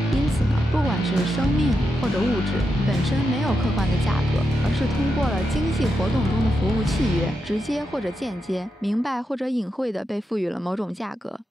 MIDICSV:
0, 0, Header, 1, 4, 480
1, 0, Start_track
1, 0, Key_signature, -1, "minor"
1, 0, Tempo, 877193
1, 147, Time_signature, 4, 2, 24, 8
1, 4999, End_track
2, 0, Start_track
2, 0, Title_t, "Distorted electric guitar"
2, 0, Program_c, 0, 30
2, 0, Note_on_c, 0, 45, 103
2, 0, Note_on_c, 0, 52, 109
2, 0, Note_on_c, 0, 57, 102
2, 62, Note_off_c, 0, 45, 0
2, 62, Note_off_c, 0, 57, 0
2, 63, Note_off_c, 0, 52, 0
2, 66, Note_on_c, 0, 38, 87
2, 69, Note_on_c, 0, 45, 102
2, 143, Note_off_c, 0, 38, 0
2, 144, Note_off_c, 0, 45, 0
2, 153, Note_on_c, 0, 38, 70
2, 157, Note_on_c, 0, 45, 83
2, 306, Note_off_c, 0, 38, 0
2, 308, Note_off_c, 0, 45, 0
2, 313, Note_on_c, 0, 38, 72
2, 317, Note_on_c, 0, 45, 87
2, 464, Note_off_c, 0, 38, 0
2, 466, Note_off_c, 0, 45, 0
2, 467, Note_on_c, 0, 46, 99
2, 469, Note_on_c, 0, 53, 104
2, 470, Note_on_c, 0, 58, 111
2, 777, Note_off_c, 0, 46, 0
2, 778, Note_off_c, 0, 53, 0
2, 779, Note_off_c, 0, 58, 0
2, 787, Note_on_c, 0, 38, 94
2, 789, Note_on_c, 0, 45, 104
2, 932, Note_off_c, 0, 38, 0
2, 933, Note_off_c, 0, 45, 0
2, 940, Note_on_c, 0, 40, 87
2, 945, Note_on_c, 0, 47, 98
2, 946, Note_on_c, 0, 52, 102
2, 1102, Note_off_c, 0, 40, 0
2, 1104, Note_off_c, 0, 47, 0
2, 1105, Note_off_c, 0, 52, 0
2, 1111, Note_on_c, 0, 43, 99
2, 1115, Note_on_c, 0, 50, 120
2, 1117, Note_on_c, 0, 55, 108
2, 1412, Note_off_c, 0, 43, 0
2, 1414, Note_off_c, 0, 50, 0
2, 1414, Note_off_c, 0, 55, 0
2, 1424, Note_on_c, 0, 38, 91
2, 1428, Note_on_c, 0, 45, 91
2, 1500, Note_off_c, 0, 38, 0
2, 1502, Note_off_c, 0, 45, 0
2, 1507, Note_on_c, 0, 48, 93
2, 1509, Note_on_c, 0, 55, 107
2, 1583, Note_off_c, 0, 48, 0
2, 1584, Note_off_c, 0, 55, 0
2, 1590, Note_on_c, 0, 38, 103
2, 1593, Note_on_c, 0, 45, 103
2, 1735, Note_off_c, 0, 38, 0
2, 1736, Note_off_c, 0, 45, 0
2, 1747, Note_on_c, 0, 45, 89
2, 1752, Note_on_c, 0, 52, 101
2, 1754, Note_on_c, 0, 57, 104
2, 2063, Note_off_c, 0, 45, 0
2, 2065, Note_on_c, 0, 38, 109
2, 2066, Note_off_c, 0, 52, 0
2, 2067, Note_off_c, 0, 57, 0
2, 2078, Note_on_c, 0, 45, 107
2, 2087, Note_on_c, 0, 50, 115
2, 3748, Note_off_c, 0, 38, 0
2, 3750, Note_on_c, 0, 38, 100
2, 3760, Note_off_c, 0, 45, 0
2, 3763, Note_on_c, 0, 45, 99
2, 3771, Note_off_c, 0, 50, 0
2, 3773, Note_on_c, 0, 50, 102
2, 3933, Note_off_c, 0, 38, 0
2, 3940, Note_off_c, 0, 45, 0
2, 3945, Note_off_c, 0, 50, 0
2, 4999, End_track
3, 0, Start_track
3, 0, Title_t, "Fingered electric bass"
3, 0, Program_c, 1, 33
3, 74, Note_on_c, 1, 26, 96
3, 146, Note_off_c, 1, 26, 0
3, 155, Note_on_c, 1, 26, 84
3, 296, Note_off_c, 1, 26, 0
3, 304, Note_on_c, 1, 26, 83
3, 449, Note_off_c, 1, 26, 0
3, 462, Note_on_c, 1, 34, 101
3, 762, Note_off_c, 1, 34, 0
3, 789, Note_on_c, 1, 26, 102
3, 931, Note_off_c, 1, 26, 0
3, 946, Note_on_c, 1, 28, 91
3, 1098, Note_off_c, 1, 28, 0
3, 1109, Note_on_c, 1, 31, 100
3, 1398, Note_off_c, 1, 31, 0
3, 1427, Note_on_c, 1, 26, 97
3, 1501, Note_off_c, 1, 26, 0
3, 1503, Note_on_c, 1, 36, 97
3, 1581, Note_off_c, 1, 36, 0
3, 1583, Note_on_c, 1, 26, 96
3, 1730, Note_off_c, 1, 26, 0
3, 1743, Note_on_c, 1, 33, 97
3, 2044, Note_off_c, 1, 33, 0
3, 2072, Note_on_c, 1, 26, 100
3, 3663, Note_off_c, 1, 26, 0
3, 3762, Note_on_c, 1, 26, 103
3, 3927, Note_off_c, 1, 26, 0
3, 4999, End_track
4, 0, Start_track
4, 0, Title_t, "Drums"
4, 71, Note_on_c, 9, 36, 110
4, 126, Note_off_c, 9, 36, 0
4, 154, Note_on_c, 9, 36, 99
4, 156, Note_on_c, 9, 49, 69
4, 209, Note_off_c, 9, 36, 0
4, 211, Note_off_c, 9, 49, 0
4, 636, Note_on_c, 9, 49, 65
4, 644, Note_on_c, 9, 38, 115
4, 690, Note_off_c, 9, 49, 0
4, 699, Note_off_c, 9, 38, 0
4, 790, Note_on_c, 9, 36, 102
4, 844, Note_off_c, 9, 36, 0
4, 946, Note_on_c, 9, 36, 107
4, 1001, Note_off_c, 9, 36, 0
4, 1114, Note_on_c, 9, 49, 63
4, 1168, Note_off_c, 9, 49, 0
4, 1424, Note_on_c, 9, 36, 115
4, 1479, Note_off_c, 9, 36, 0
4, 1600, Note_on_c, 9, 38, 70
4, 1654, Note_off_c, 9, 38, 0
4, 1749, Note_on_c, 9, 48, 73
4, 1804, Note_off_c, 9, 48, 0
4, 1905, Note_on_c, 9, 45, 101
4, 1960, Note_off_c, 9, 45, 0
4, 1989, Note_on_c, 9, 43, 102
4, 2043, Note_off_c, 9, 43, 0
4, 2071, Note_on_c, 9, 57, 94
4, 2072, Note_on_c, 9, 36, 118
4, 2125, Note_off_c, 9, 57, 0
4, 2127, Note_off_c, 9, 36, 0
4, 2384, Note_on_c, 9, 36, 60
4, 2385, Note_on_c, 9, 57, 44
4, 2439, Note_off_c, 9, 36, 0
4, 2439, Note_off_c, 9, 57, 0
4, 2469, Note_on_c, 9, 49, 47
4, 2524, Note_off_c, 9, 49, 0
4, 2549, Note_on_c, 9, 57, 52
4, 2550, Note_on_c, 9, 36, 66
4, 2604, Note_off_c, 9, 57, 0
4, 2605, Note_off_c, 9, 36, 0
4, 2706, Note_on_c, 9, 49, 46
4, 2761, Note_off_c, 9, 49, 0
4, 2860, Note_on_c, 9, 57, 51
4, 2863, Note_on_c, 9, 36, 65
4, 2914, Note_off_c, 9, 57, 0
4, 2917, Note_off_c, 9, 36, 0
4, 2943, Note_on_c, 9, 49, 54
4, 2998, Note_off_c, 9, 49, 0
4, 3029, Note_on_c, 9, 57, 56
4, 3030, Note_on_c, 9, 36, 71
4, 3084, Note_off_c, 9, 57, 0
4, 3085, Note_off_c, 9, 36, 0
4, 3194, Note_on_c, 9, 38, 97
4, 3249, Note_off_c, 9, 38, 0
4, 3337, Note_on_c, 9, 48, 106
4, 3392, Note_off_c, 9, 48, 0
4, 3422, Note_on_c, 9, 47, 108
4, 3476, Note_off_c, 9, 47, 0
4, 3507, Note_on_c, 9, 45, 107
4, 3562, Note_off_c, 9, 45, 0
4, 3664, Note_on_c, 9, 43, 102
4, 3719, Note_off_c, 9, 43, 0
4, 3760, Note_on_c, 9, 57, 105
4, 3761, Note_on_c, 9, 36, 120
4, 3769, Note_on_c, 9, 38, 102
4, 3815, Note_off_c, 9, 36, 0
4, 3815, Note_off_c, 9, 57, 0
4, 3824, Note_off_c, 9, 38, 0
4, 4999, End_track
0, 0, End_of_file